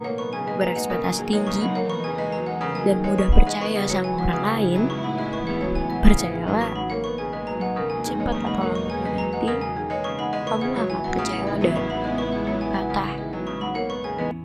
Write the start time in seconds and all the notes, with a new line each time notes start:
0.03 B1 A#3 D#4 A#4 C#5 F#5
0.18 B3 C#6
0.33 C#3 G#4 B4 G#5
0.47 G#3 G#4 B4
0.61 F#3 A#5
0.75 G#3 B4 F#5
0.89 C#3 A#4
1.04 F#3 G#5
1.18 D#3 D#4 G#4
1.32 G#3 B4 C#5
1.47 C#3 C#6
1.61 G#3 D#4 F#5 B5
1.75 A#3 A#4 C#5 F#5
1.90 B3 C#6
2.04 C#3 G#4 B4 G#5
2.18 G#3 G#4 B4
2.32 F#3 A#5
2.46 G#3 B4 F#5
2.61 C#3 A#4
2.75 F#3 G#5
2.90 D#3 D#4 G#4
3.04 G#3 B4 C#5
3.18 C#3 C#6
3.32 G#3 D#4 F#5 B5
3.47 C#2 G#3 B3 E4 G#4 D#5 E5
3.61 B3 C#6
3.75 C#3 G#4 B4 F#5
3.89 F#3 F#4 C#5
4.04 E3 G#5
4.18 F#3 E5 F#5
4.32 C#3 G#4 B4
4.46 E3 F#5
4.61 D#3 D#4 G#4
4.75 F#3 B4 D#5
4.90 C#3 C#6
5.03 F#3 D#4 F#5 B5
5.18 G#3 G#4 D#5 E5
5.33 B3 C#6
5.47 C#3 G#4 B4 F#5
5.61 F#3 F#4 C#5
5.75 E3 G#5
5.90 F#3 B4 E5 F#5
6.04 C#3 G#4 B4
6.18 E3 F#5
6.33 D#3 D#4 G#4
6.47 F#3 B4 D#5
6.61 C#3 C#6
6.75 F#3 D#4 F#5 B5
6.90 B1 A#3 D#4 A#4 C#5 F#5
7.04 B3 C#6
7.18 C#3 G#4 B4 G#5
7.33 G#3 G#4 B4
7.47 F#3 A#5
7.61 G#3 B4 F#5
7.76 C#3 A#4
7.90 F#3 G#5
8.04 D#3 D#4 G#4
8.19 G#3 B4 C#5
8.32 C#3 C#6
8.47 G#3 D#4 F#5 B5
8.61 A#3 A#4 C#5 F#5
8.75 B3 C#6
8.90 C#3 G#4 B4 G#5
9.05 G#3 G#4 B4
9.18 F#3 A#5
9.33 G#3 B4 F#5
9.47 C#3 A#4
9.61 F#3 G#5
9.76 D#3 D#4 G#4
9.90 G#3 B4 C#5
10.04 C#3 C#6
10.18 G#3 D#4 F#5 B5
10.33 C#2 G#3 B3 E4 G#4 D#5 E5
10.47 B3 C#6
10.61 C#3 G#4 B4 F#5
10.76 F#3 F#4 C#5
10.90 E3 G#5
11.04 F#3 B4 E5 F#5
11.18 C#3 G#4 B4
11.33 E3 F#5
11.47 D#3 D#4 G#4 D#5
11.61 F#3 B4 D#5
11.76 C#3 C#6
11.90 F#3 D#4 F#5 B5
12.04 G#3 G#4 D#5 E5
12.18 B3 C#6
12.32 C#3 G#4 B4 F#5
12.47 F#3 F#4 C#5
12.61 E3 G#5
12.76 F#3 B4 E5 F#5
12.90 C#3 G#4 B4
13.04 E3 F#5
13.18 D#3 D#4 G#4 D#5
13.33 F#3 B4 D#5
13.47 C#3 C#6
13.61 F#3 D#4 F#5 B5
13.75 B1 A#3 D#4 A#4 C#5 F#5
13.89 B3 C#6
14.04 C#3 G#4 B4 G#5
14.18 G#3 G#4 B4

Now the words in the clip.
berekspektasi tinggi dan mudah percaya sama orang lain, percayalah, cepat atau lambatnya nanti kamu akan kecewa dan patah,